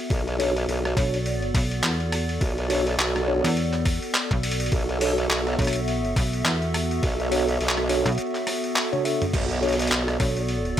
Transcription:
Already playing: ambient pad B3 F#4 A4
0.10 wobble bass B1, ambient pad D5, kick, open hi-hat
0.28 open hi-hat
0.39 tine electric piano D4 F#4 A4 C#5, open hi-hat
0.57 open hi-hat
0.68 wobble bass B1, open hi-hat
0.85 cross-stick, open hi-hat
0.97 fm bass B1, tine electric piano D4 F#4 A4 C#5, kick, open hi-hat
1.14 open hi-hat
1.26 open hi-hat
1.42 open hi-hat
1.55 fm bass B1, kick, open hi-hat
1.71 open hi-hat
1.83 fm bass E2, clap, open hi-hat
2.00 open hi-hat
2.12 cross-stick, open hi-hat
2.29 open hi-hat
2.41 wobble bass B1, kick, open hi-hat
2.58 open hi-hat
2.70 tine electric piano D4 F#4 A4 C#5, open hi-hat
2.87 open hi-hat
2.99 wobble bass B1, clap, open hi-hat
3.16 cross-stick, open hi-hat
3.28 tine electric piano D4 F#4 A4 C#5
3.44 fm bass E2, open hi-hat
3.57 open hi-hat
3.73 clap, open hi-hat
3.85 kick, cross-stick, open hi-hat
4.02 open hi-hat
4.14 clap, open hi-hat
4.31 fm bass B1, kick, open hi-hat
4.43 open hi-hat
4.51 open hi-hat
4.60 open hi-hat
4.66 open hi-hat
4.72 wobble bass B1, ambient pad E5, kick, open hi-hat
4.89 open hi-hat
5.01 tine electric piano D4 F#4 A4 C#5, open hi-hat
5.18 open hi-hat
5.30 wobble bass B1, clap, open hi-hat
5.47 cross-stick, open hi-hat
5.53 cross-stick
5.59 fm bass B1, tine electric piano D4 F#4 A4 C#5, kick, cross-stick, open hi-hat
5.62 open hi-hat
5.64 cross-stick, open hi-hat
5.67 open hi-hat
5.73 open hi-hat
5.76 open hi-hat
5.88 open hi-hat
6.05 open hi-hat
6.16 fm bass B1, kick, open hi-hat
6.33 open hi-hat
6.45 fm bass E2, clap, open hi-hat
6.62 open hi-hat
6.74 cross-stick, open hi-hat
6.91 open hi-hat
7.03 wobble bass B1, kick, open hi-hat
7.20 open hi-hat
7.32 tine electric piano D4 F#4 A4 C#5, open hi-hat
7.48 open hi-hat
7.61 wobble bass B1, open hi-hat
7.69 clap
7.77 cross-stick, open hi-hat
7.89 tine electric piano D4 F#4 A4 C#5, open hi-hat
8.06 fm bass B1, open hi-hat
8.09 open hi-hat
8.12 open hi-hat
8.15 open hi-hat
8.18 open hi-hat
8.26 open hi-hat
8.31 open hi-hat
8.35 clap, open hi-hat
8.47 cross-stick, open hi-hat
8.64 open hi-hat
8.76 clap, open hi-hat
8.92 tine electric piano D4 F#4 A4 C#5, open hi-hat, high tom
9.05 tine electric piano D4 F#4 A4 E5, open hi-hat
9.22 mid tom, open hi-hat
9.33 wobble bass B1, ambient pad D5, kick, open hi-hat, crash
9.51 open hi-hat
9.62 tine electric piano D4 F#4 A4 C#5, open hi-hat
9.69 open hi-hat
9.73 open hi-hat
9.79 open hi-hat
9.82 open hi-hat
9.87 wobble bass B1, open hi-hat
9.92 clap, open hi-hat
10.08 cross-stick, open hi-hat
10.20 fm bass B1, tine electric piano D4 F#4 A4 C#5, kick, open hi-hat
10.37 open hi-hat
10.49 open hi-hat
10.65 open hi-hat

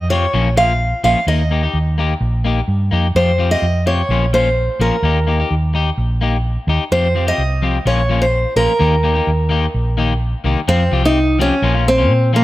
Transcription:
Already playing: fingered electric bass F2
0.10 clean electric guitar F3 C4 F4 G4, steel-string acoustic guitar C#5
0.33 fingered electric bass A#1, clean electric guitar F3 A#3 C#4, muted clean electric guitar stroke
0.57 clean electric guitar F3 A#3 F4, steel-string acoustic guitar F5
1.04 fingered electric bass A#1, clean electric guitar F3 A#3 C#4 F4, steel-string acoustic guitar F5
1.27 fingered electric bass D#2, clean electric guitar A#3 D#4, steel-string acoustic guitar D#5, muted clean electric guitar stroke
1.51 clean electric guitar A#3 D#4 G4
1.63 clean electric guitar D#4 G4
1.73 fingered electric bass D#2
1.98 clean electric guitar A#3 D#4 G4
2.21 fingered electric bass A#1
2.45 clean electric guitar A#3 D#4 G4
2.68 fingered electric bass G2
2.91 fingered electric bass F2, clean electric guitar A#3 D#4 G4
3.15 fingered electric bass F2, clean electric guitar F3 F4 G4, steel-string acoustic guitar C5, muted clean electric guitar stroke
3.38 clean electric guitar F3 C4 F4 G4
3.51 clean electric guitar C4 F4 G4, steel-string acoustic guitar D#5
3.62 fingered electric bass F2
3.86 clean electric guitar C4 F4 G4, steel-string acoustic guitar C#5
4.09 fingered electric bass A#1, clean electric guitar F3 A#3 C#4 F4
4.33 clean electric guitar F3 A#3 C#4 F4, steel-string acoustic guitar C5
4.79 fingered electric bass A#1, clean electric guitar F3 A#3 C#4 F4, steel-string acoustic guitar A#4
5.03 fingered electric bass D#2, clean electric guitar A#3 D#4 G4
5.27 clean electric guitar A#3 D#4 G4
5.40 clean electric guitar D#4 G4
5.51 fingered electric bass D#2
5.74 clean electric guitar D#4 G4, muted clean electric guitar stroke
5.97 fingered electric bass A#1
6.21 clean electric guitar A#3 D#4 G4
6.67 fingered electric bass D#2, clean electric guitar D#4 G4, muted clean electric guitar stroke
6.92 fingered electric bass F2, clean electric guitar F3 C4 F4 G4, steel-string acoustic guitar C5
7.15 clean electric guitar F3 C4 F4 G4
7.27 clean electric guitar C4 F4 G4, steel-string acoustic guitar D#5
7.38 fingered electric bass C2
7.62 clean electric guitar F3 C4 F4 G4
7.85 fingered electric bass A#1, clean electric guitar F3 A#3 C#4 F4, steel-string acoustic guitar C#5
8.09 clean electric guitar F3 A#3 C#4 F4
8.22 steel-string acoustic guitar C5
8.56 fingered electric bass A#1, clean electric guitar F3 A#3 C#4 F4, steel-string acoustic guitar A#4
8.79 fingered electric bass D#2, clean electric guitar D#3 A#3 D#4 G4
9.03 clean electric guitar D#3 A#3 D#4 G4
9.15 clean electric guitar A#3 D#4 G4
9.27 fingered electric bass D#2
9.49 clean electric guitar D#3 A#3 D#4 G4
9.74 fingered electric bass A#1
9.97 clean electric guitar D#3 A#3 D#4 G4
10.44 fingered electric bass C2, clean electric guitar D#3 A#3 D#4 G4
10.68 fingered electric bass F2, clean electric guitar F3 C4 F4, steel-string acoustic guitar C4, muted clean electric guitar stroke
10.91 fingered electric bass C2, clean electric guitar F3 F4 G4
11.04 clean electric guitar C4 G4, steel-string acoustic guitar D#4, muted clean electric guitar stroke
11.39 clean electric guitar F3 C4 F4 G4, steel-string acoustic guitar C#4
11.62 fingered electric bass A#1, clean electric guitar F3 A#3 C#4 F4
11.75 clean electric guitar A#3 C#4 F4
11.88 steel-string acoustic guitar C4
11.98 clean electric guitar A#3 C#4 F4
12.09 fingered electric bass A#2
12.33 clean electric guitar F3 A#3 C#4 F4, steel-string acoustic guitar A#3

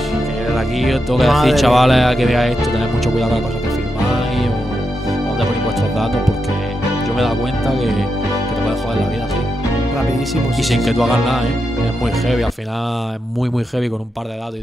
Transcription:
Already playing: detuned saw bass D1, analog synth pad A3 F4 A4 D5, french horn section A3 F4, violin section F5
0.13 tuba D2, cello section D2, double bass section D2, analog synth bass D3, synth arpeggio sound A3, viola section D4, violin section A4
0.47 double bass section D2, tuba D2, cello section D2, analog synth bass D2, viola section D4, synth arpeggio sound D4, violin section F4
0.82 tuba D2, cello section D2, double bass section D2, analog synth bass D2, synth arpeggio sound D4, viola section D4, violin section A4
1.17 detuned saw bass D1, analog synth bass D2, tuba D2, cello section D2, double bass section D2, synth arpeggio sound D3, analog synth pad A3 F4 A4 D5, french horn section A3 F4, viola section D4, violin section A4 F5
1.53 analog synth bass D2, tuba D2, cello section D2, double bass section D2, synth arpeggio sound F3, viola section D4, violin section A4
1.88 analog synth bass D2, tuba D2, cello section D2, double bass section D2, synth arpeggio sound F3, viola section D4, violin section F4
2.23 double bass section D2, tuba D2, cello section D2, analog synth bass D3, synth arpeggio sound A3, viola section D4, violin section A4
2.58 analog synth bass D2, tuba D2, double bass section D2, cello section D2, synth arpeggio sound D3, viola section D4, violin section A4
2.93 double bass section D2, cello section D2, tuba D2, analog synth bass D3, synth arpeggio sound A3, viola section D4, violin section A4
3.29 analog synth bass D2, double bass section D2, cello section D2, tuba D2, synth arpeggio sound D4, viola section D4, violin section F4
3.64 analog synth bass D2, double bass section D2, cello section D2, tuba D2, synth arpeggio sound D4, viola section D4, violin section A4
4.00 tuba G1, double bass section G1, detuned saw bass G1, analog synth bass G2, cello section G2, synth arpeggio sound G3, french horn section B3 D4, analog synth pad B3 D4 G4 D5, viola section D4, violin section B4 G5, taiko
4.36 double bass section G1, tuba G1, analog synth bass G2, cello section G2, synth arpeggio sound B3, viola section D4, violin section B4
4.71 double bass section G1, tuba G1, analog synth bass G2, cello section G2, synth arpeggio sound B3, viola section D4, violin section G4
5.06 double bass section G1, tuba G1, cello section G2, analog synth bass G3, synth arpeggio sound D4, viola section D4, violin section B4
5.41 double bass section G1, tuba G1, analog synth bass G2, cello section G2, synth arpeggio sound G3, viola section D4, violin section B4
5.76 tuba G1, double bass section G1, cello section G2, analog synth bass G3, synth arpeggio sound D4, viola section D4, violin section B4
6.12 tuba G1, double bass section G1, analog synth bass G2, cello section G2, viola section D4, violin section G4, synth arpeggio sound G4
6.47 tuba G1, double bass section G1, analog synth bass G2, cello section G2, viola section D4, synth arpeggio sound G4, violin section B4
6.82 detuned saw bass G1, double bass section G1, tuba G1, analog synth bass G2, cello section G2, synth arpeggio sound G3, analog synth pad B3 D4 G4 D5, french horn section B3 D4, viola section D4, violin section B4 G5
7.18 double bass section G1, tuba G1, analog synth bass G2, cello section G2, synth arpeggio sound B3, viola section D4, violin section B4
7.53 tuba G1, double bass section G1, analog synth bass G2, cello section G2, synth arpeggio sound B3, viola section D4, violin section G4
7.88 double bass section G1, tuba G1, cello section G2, analog synth bass G3, synth arpeggio sound D4, viola section D4, violin section B4
8.24 tuba G1, double bass section G1, cello section G2, analog synth bass G2, synth arpeggio sound G3, viola section D4, violin section B4
8.59 tuba G1, double bass section G1, cello section G2, analog synth bass G3, synth arpeggio sound D4, viola section D4, violin section B4
8.94 tuba G1, double bass section G1, analog synth bass G2, cello section G2, viola section D4, synth arpeggio sound G4, violin section G4
9.29 double bass section G1, tuba G1, cello section G2, analog synth bass G2, viola section D4, synth arpeggio sound G4, violin section B4
9.65 tuba A#1, double bass section A#1, detuned saw bass A#1, cello section A#2, analog synth bass A#2, synth arpeggio sound A#3, french horn section A#3 C#4, analog synth pad A#3 C#4 F4 F5, viola section C#4, violin section A#4 F5, taiko
10.00 tuba A#1, double bass section A#1, analog synth bass A#2, cello section A#2, viola section C#4, synth arpeggio sound C#4, violin section A#4
10.36 tuba A#1, double bass section A#1, cello section A#2, analog synth bass A#2, synth arpeggio sound C#4, viola section C#4, violin section F4
10.71 tuba A#1, double bass section A#1, cello section A#2, analog synth bass A#3, viola section C#4, synth arpeggio sound F4, violin section A#4
11.06 tuba A#1, double bass section A#1, cello section A#2, analog synth bass A#2, french horn section A#3 C#4, synth arpeggio sound A#3, viola section C#4, violin section A#4
11.41 tuba A#1, double bass section A#1, cello section A#2, analog synth bass A#3, viola section C#4, synth arpeggio sound F4, violin section A#4
11.77 tuba A#1, double bass section A#1, analog synth bass A#2, cello section A#2, viola section C#4, violin section F4, synth arpeggio sound A#4
12.12 tuba A#1, double bass section A#1, cello section A#2, analog synth bass A#2, viola section C#4, synth arpeggio sound A#4, violin section A#4
12.47 cello section A#2, synth arpeggio sound A#3

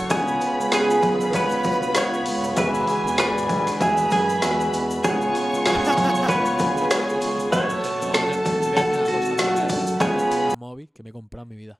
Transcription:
Already playing: grand piano A3 F#4 B4 E5 F#5
0.10 analog synth bass C#2, grand piano C#3 B3 F4 C#5, clean electric guitar G#4, violin section B4 B5, kick, open hi-hat, shaker
0.28 shaker
0.41 open hi-hat, shaker
0.59 analog synth bass C#2, shaker
0.71 analog synth bass C#2, grand piano B3 F4 G#4, clean electric guitar G#4, snare, open hi-hat, shaker
0.90 shaker
1.02 analog synth bass B1, kick, open hi-hat, shaker
1.21 shaker
1.33 analog synth bass C#2, grand piano B3 F4 C#5, clean electric guitar B4, kick, open hi-hat, shaker
1.51 shaker
1.64 analog synth bass D2, kick, open hi-hat, shaker
1.83 shaker
1.94 analog synth bass C#2, grand piano B3 F4 C#5, clean electric guitar C#5, snare, open hi-hat, shaker
2.14 shaker
2.26 analog synth bass C#2, open hi-hat, shaker
2.44 shaker
2.56 analog synth bass E2, grand piano E3 G#3 F#4 E5, violin section G#4 G#5, clean electric guitar B4, kick, open hi-hat, shaker
2.74 shaker
2.87 open hi-hat, shaker
3.06 analog synth bass E2, shaker
3.18 analog synth bass E2, grand piano G#3 F#4 D5, clean electric guitar B4, snare, open hi-hat, shaker
3.38 shaker
3.49 analog synth bass D2, kick, open hi-hat, shaker
3.67 snare, open hi-hat, shaker
3.81 analog synth bass E2, grand piano G#3 F#4 E5, clean electric guitar G#4, violin section B4 B5, kick, open hi-hat, shaker
3.97 shaker
4.10 analog synth bass F#2, clean electric guitar G#4, kick, open hi-hat, shaker
4.29 shaker
4.42 analog synth bass E2, grand piano G#3 F#4 E5, snare, open hi-hat, shaker
4.61 shaker
4.73 analog synth bass E2, open hi-hat, shaker
4.91 shaker
5.04 analog synth bass C#2, grand piano C#3 B3 E4 C#5, clean electric guitar G#4, violin section C#5 C#6, kick, open hi-hat, shaker
5.11 grand piano F4
5.21 shaker
5.35 open hi-hat, shaker
5.53 analog synth bass C#2, shaker
5.65 analog synth bass C#2, grand piano B3 F4 C#5, clean electric guitar G#4, snare, open hi-hat, shaker
5.85 shaker
5.97 analog synth bass B1, kick, open hi-hat, shaker
6.15 shaker
6.28 analog synth bass C#2, grand piano B3 F4 C#5, clean electric guitar B4, kick, open hi-hat, shaker
6.46 shaker
6.59 analog synth bass D2, violin section G#4 G#5, kick, open hi-hat, shaker
6.77 shaker
6.90 analog synth bass C#2, grand piano B3 F4 G#4, clean electric guitar C#5, snare, open hi-hat, shaker
7.09 shaker
7.21 analog synth bass C#2, open hi-hat, shaker
7.40 shaker
7.52 analog synth bass F#1, grand piano A3 F#4 E5, violin section A4 A5, clean electric guitar C#5, kick, open hi-hat, shaker
7.70 shaker
7.84 open hi-hat, shaker
8.01 analog synth bass F#1, shaker
8.14 analog synth bass F#1, grand piano A3 F#4 A4, clean electric guitar A4, snare, open hi-hat, shaker
8.33 shaker
8.45 analog synth bass E1, kick, open hi-hat, shaker
8.63 shaker
8.76 analog synth bass F#1, grand piano A3 F#4 F#5, clean electric guitar A4, kick, open hi-hat, shaker
8.93 shaker
9.05 analog synth bass G#1, clean electric guitar F#4, open hi-hat, shaker
9.25 shaker
9.38 analog synth bass F#1, grand piano A3 F#4 F#5, snare, open hi-hat, shaker
9.56 shaker
9.69 analog synth bass F#1, kick, open hi-hat, shaker
9.87 shaker
10.00 analog synth bass C#2, grand piano C#3 B3 F4 C#5, clean electric guitar G#4, violin section B4 B5, kick, open hi-hat, shaker
10.19 shaker
10.31 open hi-hat, shaker
10.48 analog synth bass C#2, shaker

